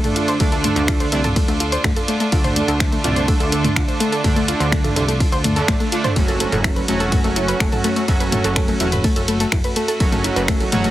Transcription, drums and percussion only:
0.04 closed hi-hat, mid tom
0.16 closed hi-hat
0.28 closed hi-hat
0.40 kick, closed hi-hat, ride
0.52 closed hi-hat
0.64 closed hi-hat, mid tom
0.76 closed hi-hat
0.88 finger snap, kick, closed hi-hat, ride
1.00 closed hi-hat
1.12 closed hi-hat
1.24 closed hi-hat, mid tom
1.36 kick, closed hi-hat, ride
1.48 closed hi-hat
1.60 closed hi-hat
1.72 closed hi-hat
1.84 finger snap, kick, closed hi-hat, mid tom, ride
1.96 closed hi-hat
2.08 closed hi-hat
2.20 closed hi-hat
2.32 kick, closed hi-hat, ride
2.44 closed hi-hat, mid tom
2.56 closed hi-hat
2.68 closed hi-hat
2.80 finger snap, kick, closed hi-hat, ride
2.92 closed hi-hat
3.04 closed hi-hat, mid tom
3.16 closed hi-hat
3.28 kick, closed hi-hat, ride
3.40 closed hi-hat
3.52 closed hi-hat
3.64 closed hi-hat, mid tom
3.76 finger snap, kick, closed hi-hat, ride
3.88 closed hi-hat
4.00 closed hi-hat
4.12 closed hi-hat
4.24 kick, closed hi-hat, mid tom, ride
4.36 closed hi-hat
4.48 closed hi-hat
4.60 closed hi-hat
4.72 finger snap, kick, closed hi-hat, ride
4.84 closed hi-hat, mid tom
4.96 closed hi-hat
5.08 closed hi-hat
5.20 kick, closed hi-hat, ride
5.32 closed hi-hat
5.44 closed hi-hat, mid tom
5.56 closed hi-hat
5.68 finger snap, kick, closed hi-hat, ride
5.80 closed hi-hat
5.92 closed hi-hat
6.04 closed hi-hat, mid tom
6.16 kick, closed hi-hat, ride
6.28 closed hi-hat
6.40 closed hi-hat
6.52 closed hi-hat, mid tom
6.64 finger snap, kick, closed hi-hat, ride
6.76 closed hi-hat
6.88 closed hi-hat
7.00 closed hi-hat
7.12 kick, closed hi-hat, mid tom, ride
7.24 closed hi-hat
7.36 closed hi-hat
7.48 closed hi-hat
7.60 finger snap, kick, closed hi-hat, ride
7.72 closed hi-hat, mid tom
7.84 closed hi-hat
7.96 closed hi-hat
8.08 kick, closed hi-hat, ride
8.20 closed hi-hat
8.32 closed hi-hat, mid tom
8.44 closed hi-hat
8.56 finger snap, kick, closed hi-hat, ride
8.68 closed hi-hat
8.80 closed hi-hat
8.92 closed hi-hat, mid tom
9.04 kick, closed hi-hat, ride
9.16 closed hi-hat
9.28 closed hi-hat
9.40 closed hi-hat
9.52 finger snap, kick, closed hi-hat, mid tom, ride
9.64 closed hi-hat
9.76 closed hi-hat
9.88 closed hi-hat
10.00 kick, closed hi-hat, ride
10.12 closed hi-hat, mid tom
10.24 closed hi-hat
10.36 closed hi-hat
10.48 finger snap, kick, closed hi-hat, ride
10.60 closed hi-hat
10.72 closed hi-hat, mid tom
10.84 closed hi-hat

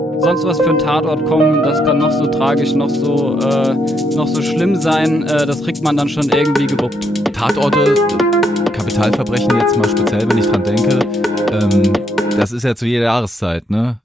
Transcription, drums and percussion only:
0.13 shaker
0.23 shaker
0.36 shaker
0.60 shaker
0.70 shaker
0.83 shaker
1.06 shaker
1.17 shaker
1.30 shaker
1.53 shaker
1.64 shaker
1.77 shaker
2.00 shaker
2.10 shaker
2.24 shaker
2.47 shaker
2.57 shaker
2.71 shaker
2.94 shaker
3.04 shaker
3.17 shaker
3.41 shaker
3.51 shaker
3.64 shaker
3.88 shaker
3.98 shaker
4.11 shaker
4.35 shaker
4.45 shaker
4.58 shaker
4.81 shaker
4.92 shaker
5.05 shaker
5.28 shaker
5.39 shaker
5.52 shaker
5.75 shaker
5.85 shaker
5.99 shaker
6.22 shaker
6.32 kick
6.45 closed hi-hat
6.55 cross-stick, open hi-hat
6.69 closed hi-hat
6.79 kick
6.92 closed hi-hat
7.02 open hi-hat
7.16 closed hi-hat
7.26 kick
7.39 closed hi-hat
7.49 cross-stick, open hi-hat
7.62 closed hi-hat
7.73 kick
7.86 closed hi-hat
7.96 open hi-hat
8.09 closed hi-hat
8.20 kick
8.33 closed hi-hat
8.43 cross-stick, open hi-hat
8.56 closed hi-hat
8.66 kick
8.80 open hi-hat
8.90 open hi-hat
9.03 closed hi-hat
9.13 kick
9.27 closed hi-hat
9.37 open hi-hat
9.50 cross-stick, closed hi-hat
9.60 kick
9.73 closed hi-hat
9.84 cross-stick, open hi-hat
9.97 closed hi-hat
10.07 kick
10.20 closed hi-hat
10.30 cross-stick, open hi-hat
10.44 closed hi-hat
10.54 kick
10.67 closed hi-hat
10.77 open hi-hat
10.91 closed hi-hat
11.01 kick
11.14 closed hi-hat
11.24 cross-stick, open hi-hat
11.37 closed hi-hat
11.48 kick
11.61 closed hi-hat
11.71 open hi-hat
11.84 closed hi-hat
11.95 kick
12.08 closed hi-hat
12.18 cross-stick, open hi-hat
12.31 closed hi-hat
12.41 kick

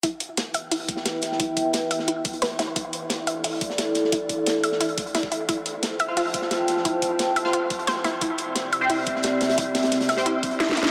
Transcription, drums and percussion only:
0.03 kick, closed hi-hat
0.20 closed hi-hat
0.37 snare, closed hi-hat
0.54 closed hi-hat
0.71 closed hi-hat, open hi-hat
0.89 kick, closed hi-hat
0.96 snare
1.05 snare, closed hi-hat
1.22 snare, closed hi-hat
1.32 snare
1.40 kick, closed hi-hat
1.57 kick, closed hi-hat
1.73 snare, closed hi-hat
1.91 closed hi-hat
1.99 snare
2.08 closed hi-hat
2.25 kick, closed hi-hat
2.33 closed hi-hat
2.42 snare, closed hi-hat
2.51 snare
2.59 snare, closed hi-hat
2.76 kick, closed hi-hat
2.93 closed hi-hat
3.10 snare, closed hi-hat
3.27 closed hi-hat
3.44 closed hi-hat, open hi-hat
3.61 kick, closed hi-hat
3.70 snare
3.78 snare, closed hi-hat
3.95 snare, closed hi-hat
4.04 snare
4.12 kick, closed hi-hat
4.29 kick, closed hi-hat
4.46 snare, closed hi-hat
4.63 closed hi-hat
4.72 snare
4.80 closed hi-hat
4.89 closed hi-hat
4.98 kick, closed hi-hat
5.07 closed hi-hat
5.15 snare, closed hi-hat
5.23 kick, snare
5.32 closed hi-hat
5.49 kick, closed hi-hat
5.66 closed hi-hat
5.83 snare, closed hi-hat
5.99 closed hi-hat
6.17 closed hi-hat, open hi-hat
6.34 kick, closed hi-hat
6.42 snare
6.51 snare, closed hi-hat
6.68 snare, closed hi-hat
6.77 snare
6.85 kick, closed hi-hat
7.02 kick, closed hi-hat
7.19 snare, closed hi-hat
7.36 closed hi-hat
7.45 snare
7.53 closed hi-hat
7.70 kick, closed hi-hat
7.79 closed hi-hat
7.87 snare, closed hi-hat
7.96 snare
8.04 snare, closed hi-hat
8.21 kick, closed hi-hat
8.38 closed hi-hat
8.55 snare, closed hi-hat
8.72 closed hi-hat
8.90 closed hi-hat, open hi-hat
9.06 kick, closed hi-hat
9.15 snare
9.23 snare, closed hi-hat
9.41 snare, closed hi-hat
9.49 snare, closed hi-hat
9.58 kick, closed hi-hat
9.75 kick, snare, closed hi-hat
9.83 snare, closed hi-hat
9.92 snare, closed hi-hat
10.01 snare, closed hi-hat
10.09 snare, closed hi-hat
10.17 snare, closed hi-hat
10.26 closed hi-hat
10.43 kick, closed hi-hat
10.51 closed hi-hat
10.60 snare, closed hi-hat
10.69 kick, snare, closed hi-hat
10.71 snare
10.77 snare, closed hi-hat
10.83 snare
10.86 snare, closed hi-hat

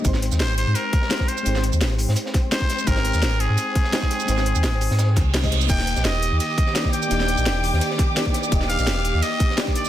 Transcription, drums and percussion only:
0.05 kick, closed hi-hat, shaker
0.14 snare, shaker
0.22 closed hi-hat
0.32 snare, shaker
0.40 snare, closed hi-hat, shaker
0.58 closed hi-hat
0.75 closed hi-hat, shaker
0.93 kick, closed hi-hat
1.02 snare
1.11 snare, closed hi-hat, shaker
1.20 kick, snare
1.28 closed hi-hat, shaker
1.38 shaker
1.46 closed hi-hat, shaker
1.55 snare, shaker
1.64 closed hi-hat
1.73 closed hi-hat, shaker
1.81 snare, closed hi-hat, shaker
1.98 closed hi-hat, open hi-hat
2.09 snare
2.16 closed hi-hat, shaker
2.26 snare
2.34 kick, snare, closed hi-hat
2.52 snare, closed hi-hat, shaker
2.61 kick
2.69 snare, closed hi-hat, shaker
2.79 shaker
2.87 kick, closed hi-hat, shaker
2.96 snare, shaker
3.05 closed hi-hat
3.14 snare, shaker
3.22 snare, closed hi-hat, shaker
3.40 closed hi-hat
3.58 closed hi-hat, shaker
3.75 kick, closed hi-hat
3.84 snare
3.93 snare, closed hi-hat, shaker
4.02 kick, snare
4.11 closed hi-hat, shaker
4.20 shaker
4.28 closed hi-hat, shaker
4.38 snare, shaker
4.46 closed hi-hat
4.55 closed hi-hat, shaker
4.63 snare, closed hi-hat, shaker
4.81 closed hi-hat, open hi-hat, shaker
4.91 snare
4.99 snare, closed hi-hat, shaker
5.16 kick, snare, closed hi-hat, shaker
5.34 snare, closed hi-hat, shaker
5.43 kick, snare, closed hi-hat
5.52 snare, closed hi-hat, shaker
5.61 snare, shaker
5.69 kick, closed hi-hat, ride bell, crash, shaker
5.79 snare, shaker
5.87 closed hi-hat
5.96 snare, shaker
6.05 snare, closed hi-hat, ride bell, shaker
6.23 closed hi-hat
6.40 closed hi-hat, ride bell, shaker
6.58 kick, closed hi-hat
6.66 snare
6.75 snare, closed hi-hat, ride bell, shaker
6.85 kick, snare
6.93 closed hi-hat, shaker
7.02 shaker
7.11 closed hi-hat, ride bell, shaker
7.20 snare, shaker
7.28 closed hi-hat
7.37 closed hi-hat, shaker
7.46 snare, closed hi-hat, ride bell, shaker
7.64 closed hi-hat, open hi-hat
7.73 snare
7.81 closed hi-hat, ride bell, shaker
7.90 snare
7.99 kick, snare, closed hi-hat
8.16 snare, closed hi-hat, ride bell, shaker
8.26 kick
8.34 snare, closed hi-hat, shaker
8.44 shaker
8.52 kick, closed hi-hat, ride bell, shaker
8.61 snare, shaker
8.70 closed hi-hat
8.79 snare, shaker
8.86 snare, closed hi-hat, ride bell, shaker
9.04 closed hi-hat
9.22 closed hi-hat, ride bell, shaker
9.40 kick, closed hi-hat
9.50 snare
9.58 snare, closed hi-hat, ride bell, shaker
9.67 kick, snare
9.75 closed hi-hat, shaker
9.85 shaker

